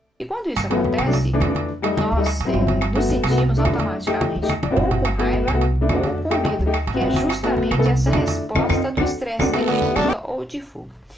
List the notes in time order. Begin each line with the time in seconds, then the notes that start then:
0.57 G1, high conga, high timbale, claves
0.70 F#3 A3 B3, high conga, high timbale
0.84 high conga, low timbale
0.98 C2, high timbale, claves
1.06 F#3 A3 D4
1.13 high conga, high timbale
1.27 high conga
1.33 E3 A3 D4
1.40 F2, high conga, high timbale, low timbale, claves
1.47 E3 A3 D4
1.55 high conga, high timbale
1.69 high conga
1.82 G3 A3 D#4, high conga, high timbale, claves
1.97 high conga, high timbale, low timbale
2.12 D2
2.17 G3 A3 D#4
2.26 high conga, high timbale, claves
2.39 A1, high conga, high timbale
2.45 F#3 C4 E4
2.53 G1, high conga, low timbale
2.60 F#3 C4 E4
2.67 high conga, high timbale
2.81 high conga, high timbale, claves
2.95 A3 B3 F#4, high conga, high timbale
3.09 high conga, low timbale
3.24 C2, high timbale, claves
3.30 A3 B3 F#4
3.37 high conga, high timbale
3.51 high conga
3.57 A3 D4 E4
3.65 F2, high conga, high timbale, low timbale, claves
3.72 A3 D4 E4
3.79 high conga, high timbale
3.93 high conga
4.07 A3 D#4 G4, high conga, high timbale, claves
4.21 high conga, high timbale, low timbale
4.36 D2
4.42 A3 D#4 G4
4.49 high conga, high timbale, claves
4.63 A1 D5, high conga, high timbale
4.71 C4 E4 F#4
4.77 G1 F#5, low conga, low timbale
4.84 C4 E4 F#4
4.91 low conga, high timbale
5.05 high conga, high timbale, claves
5.19 A3 B3 F#4, high conga, high timbale
5.33 high conga, low timbale
5.48 C2, high timbale, claves
5.53 A3 B3 F#4
5.61 high conga, high timbale
5.76 high conga
5.81 A3 D4 E4
5.89 F2, high conga, high timbale, low timbale, claves
5.94 A3 D4 F#4
6.03 high conga, high timbale
6.18 high conga
6.30 A3 D#4 G4, high conga, high timbale, claves
6.45 high conga, high timbale, low timbale
6.59 D2
6.66 A3 D#4 G4
6.73 high conga, high timbale, claves
6.87 A1, high conga, high timbale
6.94 C4 E4 F#4
7.01 G1, high conga, low timbale
7.08 C4 E4 F#4
7.14 high conga, high timbale
7.29 high conga, high timbale, claves
7.43 A3 B3 F#4, high conga, high timbale
7.57 high conga, low timbale
7.71 C2, high timbale, claves
7.78 A3 B3 A4
7.85 high conga, high timbale
7.99 high conga
8.06 A3 D4 E4
8.13 F2, high conga, high timbale, low timbale, claves
8.20 A3 D4 E4
8.28 high conga, high timbale
8.55 F2 C4 D#4 F4, high conga, high timbale, claves
8.69 F2 C4 D#4 F4, high conga, high timbale, claves
8.97 D2 C4 D4 F#4, high conga, high timbale, claves
9.39 D2 C4 D4 F#4, high conga, high timbale, claves
9.53 A3 B3 F#4, high conga, high timbale, long guiro, claves
9.60 A3 B3 A4
9.67 D3 A3 B3 F#4, high conga, high timbale
9.81 A3 B3 E4, high conga, low timbale, short guiro
9.95 D2 F#3 D4, high timbale, short guiro, claves
10.04 A3 B3 D4
10.09 B3 G4, high timbale